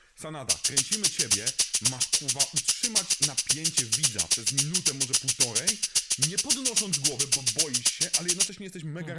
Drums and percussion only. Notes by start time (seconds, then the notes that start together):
0.50 shaker
0.65 shaker
0.78 shaker
0.92 shaker
1.05 shaker
1.19 shaker
1.31 shaker
1.47 shaker
1.60 shaker
1.74 shaker
1.86 shaker
2.01 shaker
2.13 shaker
2.29 shaker
2.40 shaker
2.57 shaker
2.68 shaker
2.83 shaker
2.96 shaker
3.10 shaker
3.23 shaker
3.38 shaker
3.50 shaker
3.65 shaker
3.78 shaker
3.93 shaker
4.04 shaker
4.19 shaker
4.31 shaker
4.47 shaker
4.58 shaker
4.75 shaker
4.86 shaker
5.01 shaker
5.14 shaker
5.29 shaker
5.41 shaker
5.56 shaker
5.68 shaker
5.83 shaker
5.96 shaker
6.11 shaker
6.23 shaker
6.38 shaker
6.50 shaker
6.66 shaker
6.77 shaker
6.93 shaker
7.05 shaker
7.20 shaker
7.32 shaker
7.47 shaker
7.59 shaker
7.74 shaker
7.86 shaker
8.01 shaker
8.14 shaker
8.29 shaker
8.41 shaker